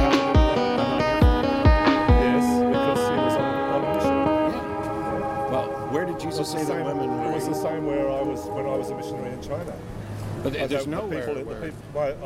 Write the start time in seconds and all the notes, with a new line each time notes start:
Already playing: C#4 D#4 G4 A#4 G5
0.12 snare, clap
0.35 D#4, kick
0.56 B3
0.78 C#4
1.00 D#4 G#4 B4 G#5
1.21 B3, kick
1.43 C#4
1.65 D#4, kick
1.86 snare, clap
2.09 B3, kick
2.74 C#4 E4 G#5
2.95 B3
3.17 D#4
3.39 C#4
3.82 D#4
4.04 C#4
4.26 D#4
4.48 C#5 G#5
6.22 D#4 G4 A#4 G5
7.95 G#4 B4 G#5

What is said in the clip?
have to do with them? I'm not here for them." Yes, because he was on a, on a mission. Yeah. Yeah. Well, where did Jesus the say that women were? It was the same where I was when I was a missionary in China. But I there's don't- the people, the people- my,